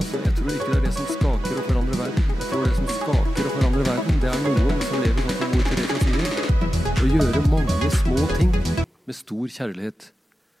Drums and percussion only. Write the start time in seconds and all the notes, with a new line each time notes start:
0.00 open hi-hat, high conga
0.13 closed hi-hat, cowbell
0.25 kick, snare, closed hi-hat, high bongo
0.38 closed hi-hat
0.49 open hi-hat
0.61 closed hi-hat, cowbell
0.73 kick, snare, closed hi-hat, high bongo
0.85 closed hi-hat, cowbell, high conga
0.97 open hi-hat
1.09 closed hi-hat
1.21 kick, snare, closed hi-hat, high bongo
1.33 closed hi-hat
1.45 open hi-hat, high conga
1.57 closed hi-hat
1.69 kick, snare, closed hi-hat, high bongo
1.81 closed hi-hat
1.93 open hi-hat, high conga
2.05 closed hi-hat
2.16 kick, snare, closed hi-hat, high bongo
2.29 closed hi-hat
2.41 open hi-hat
2.53 closed hi-hat
2.65 kick, snare, closed hi-hat, high bongo
2.77 closed hi-hat, cowbell, high conga
2.89 snare, open hi-hat
3.01 closed hi-hat
3.13 kick, snare, closed hi-hat, high bongo
3.25 closed hi-hat
3.37 snare, open hi-hat, high conga
3.49 closed hi-hat
3.61 kick, snare, closed hi-hat, high bongo
3.73 closed hi-hat
3.85 snare, open hi-hat, high conga
3.97 closed hi-hat, cowbell
4.09 kick, snare, closed hi-hat, high bongo
4.21 closed hi-hat
4.33 snare, open hi-hat
4.45 closed hi-hat, cowbell
4.57 kick, snare, closed hi-hat, high bongo
4.69 snare, closed hi-hat, cowbell, high conga
4.81 snare, open hi-hat
4.93 snare, closed hi-hat
5.05 kick, snare, closed hi-hat, high bongo
5.17 snare, closed hi-hat
5.29 snare, open hi-hat, high conga
5.41 snare, closed hi-hat
5.53 kick, snare, closed hi-hat, high bongo
5.59 snare
5.65 snare, closed hi-hat
5.71 snare
5.77 snare, open hi-hat, high conga
5.83 snare
5.89 snare, closed hi-hat
5.95 snare
6.01 kick, snare, closed hi-hat, high bongo
6.07 snare
6.13 snare, closed hi-hat
6.19 snare
6.25 snare, open hi-hat
6.31 snare
6.37 snare, closed hi-hat
6.43 snare
6.49 kick, closed hi-hat, high bongo, shaker
6.61 closed hi-hat, cowbell, high conga
6.73 open hi-hat, shaker
6.85 closed hi-hat, shaker
6.97 kick, clap, closed hi-hat, high bongo, shaker
7.09 closed hi-hat
7.20 open hi-hat, high conga, shaker
7.33 closed hi-hat, shaker
7.44 kick, closed hi-hat, high bongo, shaker
7.57 closed hi-hat
7.69 open hi-hat, high conga, shaker
7.81 closed hi-hat, cowbell, shaker
7.93 kick, clap, closed hi-hat, high bongo, shaker
8.05 closed hi-hat
8.17 open hi-hat, shaker
8.29 closed hi-hat, cowbell, shaker
8.41 kick, closed hi-hat, high bongo, shaker
8.53 closed hi-hat, cowbell, high conga
8.65 open hi-hat, shaker
8.77 closed hi-hat, shaker